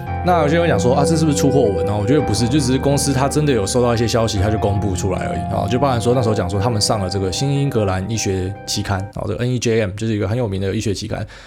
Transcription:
<<
  \new Staff \with { instrumentName = "Harp" } { \time 3/4 \key c \minor \tempo 4 = 80 << { g''2. | g''2. | r16 aes''4.~ aes''16 r16 g''8.~ | g''16 g''2~ g''8. | } \\ { <f' f''>16 <b' g''>16 g'16 <b' g''>16 g''16 <b' g''>16 g'16 <b' g''>16 b'16 <b' g''>16 g'16 <b' g''>16~ | <b' g''>16 <c'' g''>16 g'16 <c'' g''>16 g''16 <c'' g''>16 g'16 <c'' g''>16 c''16 <c'' g''>16 g'16 <c'' g''>16 | f''16 d''16 f'16 <d'' aes''>16 f''16 <d'' aes''>16 f'16 <d'' aes''>16 f''16 b'16 f'16 <b' g''>16 | ees''16 c''16 ees'16 <c'' g''>16 ees''16 <c'' g''>16 ees'16 <c'' g''>16 c''16 <c'' g''>16 ees'16 <c'' g''>16 | } >> }
  \new Staff \with { instrumentName = "Harp" } { \clef bass \time 3/4 \key c \minor <f,, f,>8 f8 g2 | <ees,, ees,>8 ees8 g2 | <f,, f,>8 f8 aes4 g,4 | c,8 g,8 g8 ees'4 ees'8 | }
>>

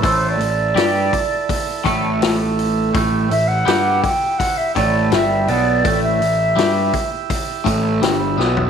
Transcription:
<<
  \new Staff \with { instrumentName = "Flute" } { \time 4/4 \key c \lydian \tempo 4 = 82 \tuplet 3/2 { c''8 d''4~ } d''4.~ d''16 r4 r16 | r8 e''16 fis''8. g''8 fis''16 e''16 d''8 e''8 d''8~ | d''16 e''4. r2 r16 | }
  \new Staff \with { instrumentName = "Transistor combo organ" } { \time 4/4 \key c \lydian << { <e' e''>1~ | <e' e''>1~ | <e' e''>1 | } \\ { a'1 | g'1~ | g'1 | } >> }
  \new Staff \with { instrumentName = "Clean electric guitar" } { \clef bass \time 4/4 \key c \lydian <a, a>8 a,8 <g g'>8 r4 <a, a>4. | <a, a>8 a,8 <g g'>8 r4 <a, a>8 <g, g>8 <b, b>8 | <a, a>8 a,8 <g g'>8 r4 <a, a>8 <g, g>8 <b, b>8 | }
  \new Staff \with { instrumentName = "Picked electric bass" } { \clef bass \time 4/4 \key c \lydian a,,8 a,,8 g,8 r4 a,,4. | a,,8 a,,8 g,8 r4 a,,8 g,,8 b,,8 | a,,8 a,,8 g,8 r4 a,,8 g,,8 b,,8 | }
  \new DrumStaff \with { instrumentName = "Drums" } \drummode { \time 4/4 <hho bd>8 hho8 <hho sn>8 <hho bd>8 <hho bd>8 <hho bd>8 <hho sn>8 hho8 | <hho bd>8 hho8 <hho sn>8 <hho bd>8 <hho bd>8 <hho bd>8 <hho sn>8 hho8 | <hho bd>8 hho8 <hho sn>8 <hho bd>8 <hho bd>8 <hho bd>8 <hho sn>8 sn16 tomfh16 | }
>>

